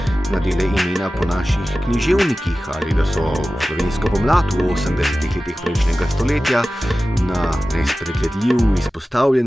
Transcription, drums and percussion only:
0.07 kick loud
0.25 closed hi-hat medium
0.33 cross-stick medium
0.51 cross-stick soft
0.51 shaker medium
0.60 closed hi-hat medium
0.78 clap loud
0.96 cross-stick medium
0.96 closed hi-hat medium
1.22 kick medium
1.22 cross-stick medium
1.31 closed hi-hat medium
1.49 kick loud
1.67 closed hi-hat medium
1.76 cross-stick medium
1.93 shaker medium
2.02 closed hi-hat medium
2.20 clap loud
2.29 shaker medium
2.37 closed hi-hat medium
2.47 kick medium
2.64 shaker soft
2.73 closed hi-hat medium
2.82 cross-stick medium
2.91 kick loud
3.13 closed hi-hat medium
3.17 cross-stick medium
3.35 cross-stick soft
3.35 shaker medium
3.44 closed hi-hat medium
3.62 clap loud
3.79 cross-stick medium
3.79 closed hi-hat medium
4.06 kick medium
4.06 cross-stick medium
4.15 closed hi-hat medium
4.33 kick loud
4.51 closed hi-hat medium
4.60 cross-stick medium
4.77 cross-stick soft
4.77 shaker medium
4.86 closed hi-hat medium
5.04 clap loud
5.04 closed hi-hat soft
5.13 shaker medium
5.22 closed hi-hat medium
5.31 kick medium
5.48 shaker soft
5.57 closed hi-hat medium
5.66 cross-stick medium
5.75 kick loud
5.75 closed hi-hat medium
5.75 crash loud
5.93 closed hi-hat medium
6.02 cross-stick medium
6.11 closed hi-hat medium
6.20 cross-stick soft
6.20 shaker medium
6.28 closed hi-hat medium
6.46 clap loud
6.46 closed hi-hat medium
6.64 cross-stick medium
6.64 closed hi-hat medium
6.81 closed hi-hat medium
6.91 kick medium
6.91 cross-stick medium
6.99 closed hi-hat soft
7.17 kick loud
7.17 closed hi-hat medium
7.35 closed hi-hat medium
7.44 cross-stick medium
7.53 closed hi-hat medium
7.62 shaker medium
7.70 closed hi-hat medium
7.88 clap loud
7.88 closed hi-hat medium
7.97 shaker medium
8.06 closed hi-hat medium
8.15 kick medium
8.24 closed hi-hat medium
8.33 shaker soft
8.41 closed hi-hat soft
8.50 cross-stick medium
8.59 kick loud
8.59 closed hi-hat medium
8.77 closed hi-hat medium
8.86 cross-stick medium

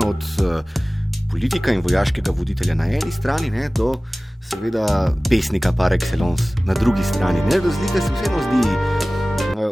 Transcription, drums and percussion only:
0.01 cross-stick medium
0.01 closed hi-hat medium
0.38 kick medium
0.38 cross-stick soft
0.38 closed hi-hat medium
0.76 kick medium
0.76 closed hi-hat medium
1.13 closed hi-hat medium
1.51 cross-stick medium
1.51 closed hi-hat medium
1.88 closed hi-hat medium
2.07 kick medium
2.25 kick medium
2.25 closed hi-hat medium
2.63 closed hi-hat medium
3.01 cross-stick loud
3.01 closed hi-hat medium
3.38 cross-stick soft
3.38 closed hi-hat medium
3.76 kick medium
3.76 closed hi-hat medium
4.13 closed hi-hat medium
4.51 cross-stick loud
4.51 closed hi-hat medium
4.88 closed hi-hat medium
5.07 kick medium
5.25 kick medium
5.25 closed hi-hat medium
5.63 closed hi-hat medium
6.00 snare soft
6.00 closed hi-hat medium
6.20 high tom medium
6.38 closed hi-hat medium
6.38 mid tom medium
6.57 floor tom medium
6.76 kick medium
6.76 closed hi-hat medium
7.13 closed hi-hat medium
7.51 snare loud
7.51 closed hi-hat medium
7.88 closed hi-hat medium
8.07 kick medium
8.25 kick medium
8.25 closed hi-hat medium
8.63 closed hi-hat medium
9.01 snare loud
9.01 closed hi-hat medium
9.38 snare soft
9.38 closed hi-hat medium

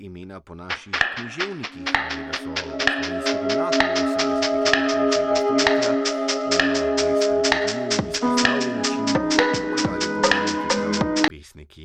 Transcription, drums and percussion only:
0.70 shaker soft
0.93 shaker medium
1.01 finger snap medium
1.17 shaker soft
1.40 shaker medium
1.63 shaker soft
1.86 shaker soft
1.95 finger snap medium
2.10 shaker soft
2.33 shaker medium
2.56 shaker soft
2.80 shaker medium
2.87 finger snap medium
3.03 shaker soft
3.26 shaker medium
3.49 shaker soft
3.73 shaker medium
3.80 finger snap medium
3.96 shaker soft
4.19 shaker medium
4.42 shaker soft
4.66 shaker medium
4.73 finger snap loud
4.89 shaker soft
5.12 shaker medium
5.35 shaker soft
5.59 shaker medium
5.67 finger snap medium
5.82 shaker soft
6.05 shaker medium
6.29 shaker soft
6.52 shaker medium
6.60 finger snap loud
6.75 shaker soft
6.98 shaker medium
7.21 shaker soft
7.44 shaker soft
7.52 finger snap medium
7.67 shaker soft
7.91 shaker medium
7.99 kick loud
8.14 shaker soft
8.38 shaker medium
8.45 finger snap medium
8.61 shaker soft
8.84 shaker soft
9.07 shaker soft
9.15 kick loud
9.15 low woodblock soft
9.31 shaker soft
9.39 finger snap loud
9.53 kick medium
9.53 shaker soft
9.77 shaker soft
9.85 kick loud
10.01 shaker soft
10.24 low woodblock medium
10.24 shaker soft
10.31 finger snap medium
10.47 shaker soft
10.70 low woodblock soft
10.70 shaker soft
10.93 shaker soft
11.01 kick loud
11.16 shaker soft
11.24 finger snap medium

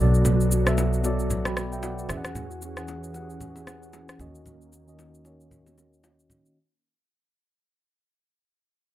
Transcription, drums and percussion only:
0.14 shaker soft
0.25 low conga medium
0.25 shaker medium
0.40 shaker medium
0.51 low bongo soft
0.51 shaker loud
0.67 cross-stick medium
0.67 shaker medium
0.78 high bongo medium
0.78 shaker medium
0.93 shaker medium
1.04 high bongo soft
1.04 shaker medium
1.19 shaker medium
1.30 low conga medium
1.30 shaker medium
1.45 cross-stick medium
1.45 low bongo medium
1.45 shaker medium
1.57 cross-stick medium
1.57 low bongo medium
1.57 shaker medium
1.72 shaker soft
1.83 high bongo medium
1.83 shaker medium
1.99 shaker medium
2.09 cross-stick medium
2.09 low conga medium
2.09 shaker medium
2.25 cross-stick medium
2.25 shaker medium
2.35 low conga medium
2.35 shaker medium
2.51 shaker medium
2.62 low bongo soft
2.62 shaker loud
2.77 cross-stick medium
2.77 shaker soft
2.88 high bongo medium
2.88 shaker medium
3.04 shaker medium
3.14 high bongo soft
3.14 shaker medium
3.30 shaker medium
3.40 low conga medium
3.40 shaker medium
3.56 low bongo medium
3.56 shaker medium
3.67 cross-stick medium
3.67 low bongo medium
3.67 shaker medium
3.83 shaker soft
3.93 high bongo medium
3.93 shaker medium
4.09 cross-stick medium
4.09 shaker medium
4.19 low conga medium
4.19 shaker medium
4.35 shaker soft
4.46 low conga medium
4.46 shaker medium
4.61 shaker soft
4.72 low bongo soft
4.72 shaker loud
4.88 shaker soft
4.99 high bongo medium
4.99 shaker medium
5.14 shaker medium
5.25 high bongo soft
5.25 shaker medium
5.41 shaker medium
5.51 low conga medium
5.51 shaker medium
5.66 low bongo medium
5.66 shaker medium
5.78 low bongo medium
5.78 shaker medium
5.93 shaker soft
6.04 high bongo medium
6.04 shaker medium
6.19 shaker medium
6.30 low conga medium
6.30 shaker medium
6.46 shaker soft

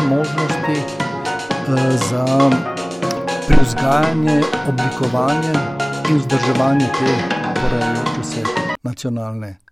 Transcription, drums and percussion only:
0.24 closed hi-hat medium
0.38 cross-stick medium
0.38 closed hi-hat medium
0.49 kick loud
0.49 closed hi-hat medium
0.75 closed hi-hat medium
0.88 closed hi-hat medium
0.99 kick medium
0.99 closed hi-hat medium
1.25 closed hi-hat medium
1.39 closed hi-hat medium
1.51 kick loud
1.51 closed hi-hat medium
1.77 closed hi-hat medium
1.90 closed hi-hat medium
2.01 kick medium
2.01 cross-stick medium
2.01 closed hi-hat medium
2.27 closed hi-hat medium
2.40 cross-stick medium
2.40 closed hi-hat medium
2.52 kick loud
2.52 closed hi-hat medium
2.77 closed hi-hat medium
2.91 closed hi-hat medium
3.02 kick medium
3.02 closed hi-hat medium
3.28 closed hi-hat loud
3.42 closed hi-hat medium
3.53 kick loud
3.53 closed hi-hat medium
3.78 closed hi-hat medium
3.91 closed hi-hat medium
4.03 kick medium
4.03 cross-stick medium
4.03 closed hi-hat medium
4.28 closed hi-hat medium
4.42 cross-stick medium
4.42 closed hi-hat medium
4.53 kick loud
4.53 closed hi-hat medium
4.78 closed hi-hat medium
4.91 closed hi-hat medium
5.03 kick medium
5.03 closed hi-hat medium
5.28 closed hi-hat medium
5.42 closed hi-hat medium
5.54 kick loud
5.54 closed hi-hat medium
5.79 closed hi-hat medium
5.93 closed hi-hat medium
6.05 kick medium
6.05 cross-stick medium
6.05 closed hi-hat medium
6.30 closed hi-hat medium
6.43 cross-stick medium
6.43 closed hi-hat medium
6.55 kick loud
6.55 closed hi-hat medium
6.80 closed hi-hat medium
6.94 cross-stick medium
6.94 closed hi-hat medium
7.06 kick medium
7.06 snare medium
7.19 high tom medium
7.30 mid tom loud
7.43 floor tom loud
7.55 kick loud
7.55 closed hi-hat medium
7.55 crash medium
7.81 closed hi-hat medium
7.95 closed hi-hat medium
8.06 kick medium
8.06 cross-stick medium
8.06 closed hi-hat medium
8.31 closed hi-hat medium
8.45 cross-stick medium
8.45 closed hi-hat medium
8.57 kick loud
8.57 closed hi-hat medium

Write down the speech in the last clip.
možnosti uh, za privzgajanje, oblikovanje in vzdrževanje te porajajoče se nacionalne